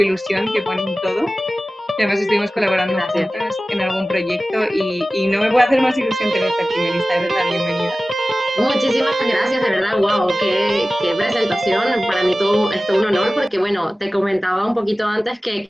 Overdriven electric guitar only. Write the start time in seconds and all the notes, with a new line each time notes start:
6.12 C5
6.33 A#4
6.70 C5
7.30 C5
7.51 D#5
8.12 C5
8.32 C5
8.70 D5
8.91 A#4
9.12 C5
10.10 D5
10.30 C5
10.70 D5
11.32 D5
11.52 F5
12.13 D5
12.33 D5
12.73 D#5
12.94 C5
13.15 D5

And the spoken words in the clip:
ilusión que pone en todo. Y además estuvimos colaborando juntas en algún proyecto y, y no me puede hacer más ilusión tenerte aquí, Melissa, de verdad, bienvenida. Muchísimas gracias, de verdad, wow, qué, qué, presentación. Para mí todo, es todo un honor porque, bueno, te comentaba un poquito antes que,